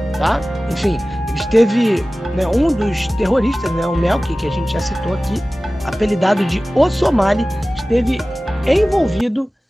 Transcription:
Already playing: C3 D#3 F3 G3 A#3 A#4 D#5
0.00 C2
0.14 C5, open hi-hat, low woodblock, shaker
0.25 C3 F3 A#3 C4 F5, kick, open hi-hat, shaker
0.29 D#3
0.42 open hi-hat, shaker
0.55 A#4
0.71 G3, open hi-hat, udu, shaker
0.83 D#3 A#3 G#5, kick, open hi-hat, low woodblock, shaker
0.99 D4, open hi-hat, shaker
1.12 C2
1.27 F4 G4, open hi-hat, udu, shaker
1.40 C2 C4, kick, snare, open hi-hat, shaker
1.56 open hi-hat, low woodblock, shaker
1.68 C3 F3 A#3 D#4
1.82 C3 F3 A#3 D#4, shaker
1.97 G4, kick, open hi-hat, shaker
2.12 C4, open hi-hat, shaker
2.25 C2, low woodblock
2.41 C5, open hi-hat, shaker
2.51 C3 F3 A#3 C4 F5, kick, open hi-hat, shaker
2.56 D#3
2.69 open hi-hat, shaker
2.78 A#3 A#4 G#5, low woodblock
2.85 G5
2.97 G3, open hi-hat, shaker
3.09 A#3 A#5, kick, open hi-hat, shaker
3.25 D4, open hi-hat, shaker
3.38 C2 C6
3.54 G4 D5, open hi-hat, udu, low woodblock, shaker
3.66 C4, kick, snare, open hi-hat, shaker
3.82 open hi-hat, shaker
3.93 C2 C3 D#3 F3 A#3 D#4, udu
4.10 G4, shaker
4.23 G4 A#5, kick, open hi-hat, low woodblock, shaker
4.39 C4, open hi-hat, shaker
4.52 C2
4.67 C5, open hi-hat, shaker
4.78 C3 F3 A#3 C4 D4 G#5, kick, open hi-hat, shaker
4.95 open hi-hat, low woodblock, shaker
5.08 A#4 G5
5.20 G3 F4, open hi-hat, udu, shaker
5.36 A#3 F5, kick, open hi-hat, shaker
5.52 D4, open hi-hat, shaker
5.64 C2, low woodblock
5.80 G4, open hi-hat, udu, shaker
5.93 C2 C4, kick, snare, open hi-hat, shaker
6.08 open hi-hat, shaker
6.21 C3 F3 A#3 D4
6.36 C3 F3 A#3 D4 G4, low woodblock, shaker
6.49 G4, kick, open hi-hat, shaker
6.65 C4, open hi-hat, shaker
6.78 C2
6.93 C5, open hi-hat, shaker
7.05 C3 D#3 F3 A#3 C4, kick, open hi-hat, low woodblock, shaker
7.22 open hi-hat, shaker
7.34 A#4 G#5
7.50 G3, open hi-hat, shaker
7.63 A#3 G5, kick, open hi-hat, shaker
7.78 D4, open hi-hat, low woodblock, shaker
7.91 C2
8.06 G4 A#4, open hi-hat, udu, shaker
8.19 C4 G5, kick, snare, open hi-hat, shaker
8.24 F5
8.35 open hi-hat, shaker
8.45 C2 C3 D#3 F3 A#3 D#4, udu, low woodblock
8.63 G4, shaker
8.76 G4 D#5, kick, open hi-hat, shaker
8.91 C4, open hi-hat, shaker
9.04 C2

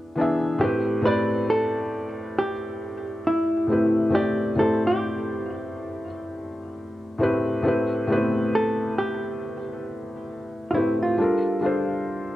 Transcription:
0.16 E3 B3 D4
0.20 G#4 E5
0.58 A2 A3 C4 G4
0.63 G4 B4
1.01 A2 A3 C4
1.05 G4 B4 D5
1.50 A4
2.38 G4
3.27 E4
3.67 A2 A3 C4
3.71 G4 B4
4.09 A2 A3 C4 G4
4.15 G4 D5
4.55 A2 A3 C4 A4
4.60 G4 C5
4.87 G4
7.18 A2 A3 C4
7.22 G4 B4
7.62 A2 A3 C4
7.66 G4 B4
8.07 A2 A3 B3
8.11 G4 B4
8.16 C4
8.55 A4
8.98 G4
10.71 A2 A3 E4 F4
10.75 C4 G4 B4
11.03 F4
11.17 G3 D4 F4
11.21 A4 A#4
11.61 G3 D4 F4
11.65 A4 C5

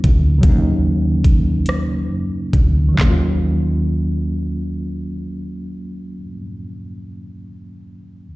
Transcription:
Already playing: F#3 A#3 C#4 D#4 F4
0.04 D2, kick, closed hi-hat
0.39 C#3 F#3
0.43 D#2 A#3 C#4, kick, closed hi-hat
0.49 D#4
1.24 kick, closed hi-hat
1.66 cross-stick, closed hi-hat
2.11 F#2
2.53 D2, kick, closed hi-hat
2.89 D#3
2.94 F#3
2.98 D#2 A#3, kick, snare, clap
3.04 C#4
3.09 F4

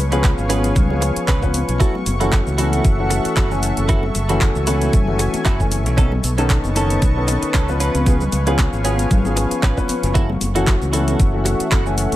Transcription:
Already playing: C#2 B4 F5 G#5 C#6
0.12 F3 B3 C#4 F4 G#4 B4, closed hi-hat, shaker
0.24 kick, clap, closed hi-hat, muted conga, shaker
0.38 G#1, shaker
0.49 F3 B3 C#4 F4 G#4 B4, open hi-hat, high conga, shaker
0.64 closed hi-hat, muted conga, shaker
0.75 C#2, kick, closed hi-hat, low conga, shaker
0.90 F3 B3 C#4 G#4, muted conga
1.01 muted clean electric guitar stroke, open hi-hat, shaker
1.16 muted clean electric guitar stroke, muted fingered electric bass stroke, closed hi-hat, shaker
1.28 C#2 C#4 F4 B4, kick, clap, closed hi-hat, muted conga, shaker
1.42 F3 B3 C#4 B4, kick, high conga, shaker
1.54 muted clean electric guitar stroke, open hi-hat, muted conga, shaker
1.69 B1, closed hi-hat, shaker
1.80 E3 A3 C#4 E4 F#4 A4 E5 F#5, kick, closed hi-hat, muted conga, shaker
1.94 high conga, low conga
2.06 F#1, muted clean electric guitar stroke, open hi-hat, muted conga, shaker
2.20 E3 A3 C#4 E4 F#4 A4, closed hi-hat, shaker
2.32 kick, clap, closed hi-hat, shaker
2.47 C#2, muted conga, shaker
2.58 E3 A3 C#4 E4 F#4 A4, open hi-hat, high conga, shaker
2.73 closed hi-hat, muted conga, shaker
2.85 F#1, kick, closed hi-hat, shaker
2.99 E3 A3 C#4 F#4
3.10 muted clean electric guitar stroke, open hi-hat, muted conga, shaker
3.25 muted clean electric guitar stroke, muted fingered electric bass stroke, closed hi-hat, shaker
3.37 F#1 E4 F#4 A4, kick, clap, closed hi-hat, muted conga, shaker
3.51 E3 A3 C#4 G#5, shaker
3.63 muted clean electric guitar stroke, open hi-hat, shaker
3.77 F#1, closed hi-hat, muted conga, high conga, shaker
3.89 E3 A3 C#4 E4 F#4 A4 G#5, kick, closed hi-hat, shaker
4.03 muted conga, low conga
4.15 F#1, muted clean electric guitar stroke, open hi-hat, shaker
4.29 E3 A3 C#4 E4 F#4 A4, closed hi-hat, shaker
4.41 kick, clap, closed hi-hat, muted conga, shaker
4.55 C#2, shaker
4.67 E3 A3 C#4 E4 F#4 A4, open hi-hat, muted conga, high conga, shaker
4.82 closed hi-hat, shaker
4.93 F#1, kick, closed hi-hat, low conga, shaker
5.07 E3 A3 C#4 F#4, muted conga
5.19 muted clean electric guitar stroke, open hi-hat, shaker
5.34 muted clean electric guitar stroke, muted fingered electric bass stroke, closed hi-hat, muted conga, shaker
5.45 F#1 E4 F#4 A4, kick, clap, closed hi-hat, shaker
5.60 E3 A3 C#4 G#5, kick, shaker
5.71 muted clean electric guitar stroke, open hi-hat, muted conga, shaker
5.86 B1, closed hi-hat, shaker
5.97 D#3 B3 C#4 D#4 A4 B4 D#5 A5 C#6, kick, closed hi-hat, muted conga, shaker
6.12 high conga, low conga
6.23 B1, muted clean electric guitar stroke, open hi-hat, shaker
6.38 D#3 B3 C#4 D#4 A4, closed hi-hat, muted conga, shaker
6.50 kick, clap, closed hi-hat, shaker
6.64 F#1, muted conga, shaker
6.75 D#3 B3 C#4 D#4 A4, open hi-hat, high conga, shaker
6.90 closed hi-hat, shaker
7.02 B1, kick, closed hi-hat, muted conga, shaker
7.16 D#3 B3 C#4 A4
7.28 muted clean electric guitar stroke, open hi-hat, muted conga, shaker
7.42 muted clean electric guitar stroke, muted fingered electric bass stroke, closed hi-hat, shaker
7.54 C#2 C#4 D#4 A4, kick, clap, closed hi-hat, shaker
7.68 F3 B3 C#4 B4, muted conga, shaker
7.80 C#4 F4 B4 F5 G#5 C#6, open hi-hat, shaker
7.95 C#2, closed hi-hat, muted conga, high conga, shaker
8.06 F3 B3 C#4 G#4, kick, closed hi-hat, shaker
8.21 low conga, shaker
8.32 C#2, muted clean electric guitar stroke, open hi-hat, muted conga, shaker
8.47 F3 B3 C#4 F4 G#4 B4, closed hi-hat, shaker
8.59 kick, clap, closed hi-hat, muted conga, shaker
8.73 G#1, shaker
8.84 F3 B3 C#4 F4 G#4, open hi-hat, high conga, shaker
8.99 closed hi-hat, muted conga, shaker
9.11 G#1, kick, closed hi-hat, low conga, shaker
9.25 F3 B3 C#4 G#4, muted conga, shaker
9.36 muted clean electric guitar stroke, open hi-hat, shaker
9.51 muted clean electric guitar stroke, muted fingered electric bass stroke, closed hi-hat, shaker
9.63 G#1 C#4 F4 B4, kick, clap, closed hi-hat, muted conga, shaker
9.77 F3 B3 C#4 B4, kick, high conga, shaker
9.88 muted clean electric guitar stroke, muted fingered electric bass stroke, open hi-hat, muted conga, shaker
10.03 F#1, closed hi-hat, shaker
10.14 E3 A3 C#4 E4 F#4 A4 E5 F#5, kick, closed hi-hat, muted conga, shaker
10.29 high conga, low conga
10.41 F#1, muted clean electric guitar stroke, open hi-hat, muted conga, shaker
10.55 E3 A3 C#4 E4 F#4 A4, closed hi-hat, shaker
10.67 kick, clap, closed hi-hat, shaker
10.82 C#2, muted conga, shaker
10.93 E3 A3 C#4 E4 F#4 A4, open hi-hat, high conga, shaker
11.08 closed hi-hat, muted conga, shaker
11.20 F#1, kick, closed hi-hat, shaker
11.33 E3 A3 C#4 F#4
11.45 muted clean electric guitar stroke, open hi-hat, muted conga, shaker
11.59 muted clean electric guitar stroke, muted fingered electric bass stroke, closed hi-hat, shaker
11.71 F#1 E4 F#4 A4, kick, clap, closed hi-hat, muted conga, shaker
11.86 E3 A3 C#4 G#5, shaker
11.97 muted clean electric guitar stroke, open hi-hat, shaker
12.12 closed hi-hat, muted conga, shaker

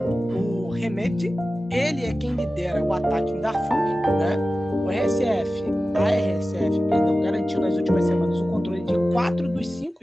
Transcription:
0.05 A#2 D4 A#4
0.37 F3
0.71 A#2
1.04 F3
1.38 F5
1.72 A#2 G5
2.05 D2
2.38 D5
2.72 D3 A3 F4 D#5
3.04 A3 D4 F4 A4 D5 F5
3.54 G5
3.71 A3 D4 F4 A5
4.04 G2 A#4 D5 G5
4.71 G3 A#3 D4
5.00 G3 A#3 D4 G4 A#4 D5
5.66 G3 A#3 D4
5.95 G2 G4 A#4 D#5
6.59 G3 A#3 D#4
6.92 G3 A#3 D#4 A#4 F5
7.56 G3 A#3 D#4
7.89 F2 D4 F4 A#4
8.54 F3 A#3 D4
8.88 F2 F4 A4 C5
9.56 F3 A3 C4

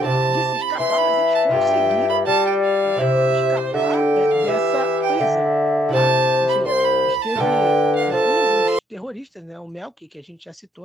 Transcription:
Already playing: G4
0.01 C4 E4 G4 A5
0.06 C3
0.61 B5
0.79 E3 E5 C6
0.98 B5
1.35 A5
1.49 B3 F4 G4 G5
1.53 G2
2.09 B5
2.26 G3 D5 A5
2.47 G5
2.64 F5
2.96 C4 E4 G4
3.00 C3 C5 E5
3.57 C5
3.74 D3 A4 E5
3.93 G5
4.31 F5
4.47 E3 G4 E5
5.03 G5
5.20 D3 E5
5.89 C3 A3 E4 A4
5.93 C3 C5 A5
6.49 B5
6.66 C2 D5 C6
6.72 C5
6.84 B5
7.22 A5
7.35 A3 F4 A4
7.40 D3 B4 G5
7.96 F5
8.12 F3 A4 A5
8.68 C6

